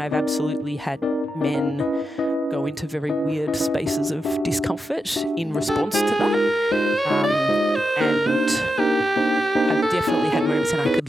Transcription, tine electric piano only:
0.11 0.59 C4 medium
0.11 0.59 D#4 medium
0.11 0.59 A#4 medium
0.11 0.59 D5 loud
1.02 1.22 C4 medium
1.02 1.23 D#4 medium
1.02 1.23 A#4 medium
1.02 1.23 D5 medium
1.28 1.52 A#5 medium
1.41 1.48 C4 medium
1.41 1.48 D#4 medium
1.41 1.48 A#4 medium
1.41 1.48 D5 medium
1.54 1.67 C4 medium
1.54 1.68 D#4 medium
1.54 1.68 A#4 medium
1.54 1.68 F5 medium
1.79 2.00 C#4 medium
1.79 2.00 E4 medium
1.79 2.00 B4 medium
1.79 2.00 D#5 loud
2.18 2.66 C#4 medium
2.18 2.66 E4 medium
2.18 2.66 B4 medium
2.18 2.66 D#5 loud
3.09 3.29 C#4 medium
3.09 3.29 E4 medium
3.09 3.30 B4 medium
3.09 3.30 D#5 medium
3.47 3.54 C#4 medium
3.47 3.55 E4 medium
3.47 3.55 B4 medium
3.47 3.55 D#5 medium
3.60 3.74 C#4 medium
3.60 3.74 E4 medium
3.60 3.74 B4 medium
3.60 3.74 D#5 medium
3.86 4.07 D4 medium
3.86 4.07 F#4 medium
3.86 4.07 G4 medium
3.86 4.07 E5 medium
4.25 4.73 D4 medium
4.25 4.73 F#4 medium
4.25 4.73 G4 medium
4.25 4.73 E5 loud
5.16 5.36 D4 medium
5.16 5.36 F#4 medium
5.16 5.37 G4 medium
5.16 5.37 E5 medium
5.55 5.62 D4 medium
5.55 5.62 F#4 medium
5.55 5.62 G4 medium
5.55 5.62 E5 medium
5.68 5.81 D4 medium
5.68 5.81 F#4 medium
5.68 5.81 G4 medium
5.68 5.82 G5 medium
5.93 6.07 G#3 medium
5.93 6.07 D#4 medium
5.93 6.07 F4 medium
5.93 6.07 G4 medium
5.93 6.08 C5 medium
6.19 6.46 G#3 medium
6.19 6.47 D#4 medium
6.19 6.47 F4 medium
6.19 6.47 G4 medium
6.19 6.47 A#4 medium
6.71 6.92 G#3 medium
6.71 6.92 D#4 medium
6.71 6.92 F4 medium
6.71 6.92 G4 medium
6.71 6.92 C5 medium
7.10 7.30 G#3 medium
7.10 7.30 D#4 medium
7.10 7.30 F4 medium
7.10 7.31 G4 medium
7.10 7.31 D#5 medium
7.49 7.76 G#3 medium
7.49 7.76 D#4 medium
7.49 7.76 F4 medium
7.49 7.76 G4 medium
7.49 7.76 C5 medium
8.00 8.14 A#3 medium
8.00 8.14 D4 medium
8.00 8.14 D#4 medium
8.00 8.14 G4 medium
8.00 8.14 C5 medium
8.26 8.53 A#3 medium
8.26 8.53 D4 medium
8.26 8.54 D#4 medium
8.26 8.54 G4 medium
8.26 8.54 C5 medium
8.78 8.98 A#3 medium
8.78 8.98 D4 medium
8.78 8.98 D#4 medium
8.78 8.99 G4 medium
8.78 8.99 A#4 medium
9.16 9.37 A#3 medium
9.16 9.37 D4 medium
9.16 9.37 D#4 medium
9.16 9.37 G4 medium
9.16 9.37 C5 medium
9.55 9.83 A#3 medium
9.55 9.83 D4 medium
9.55 9.83 D#4 medium
9.55 9.83 G4 medium
9.55 9.83 C5 loud
10.07 10.21 B3 medium
10.07 10.21 D#4 medium
10.07 10.21 E4 medium
10.07 10.21 G#4 medium
10.07 10.21 C#5 medium
10.33 10.60 B3 medium
10.33 10.60 D#4 medium
10.33 10.60 E4 medium
10.33 10.61 G#4 medium
10.33 10.61 C#5 medium
10.85 11.00 B3 medium
10.85 11.00 D#4 medium
10.85 11.00 E4 medium
10.85 11.00 G#4 medium
10.85 11.00 C#5 medium

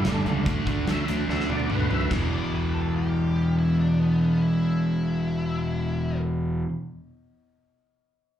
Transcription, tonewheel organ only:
0.08 0.44 A3 medium
0.08 0.47 D4 medium
0.91 1.09 E5 medium
1.30 1.49 E5 medium
1.51 1.70 D5 medium
1.74 1.92 B4 medium
1.93 2.11 B4 medium
1.93 2.12 E5 medium

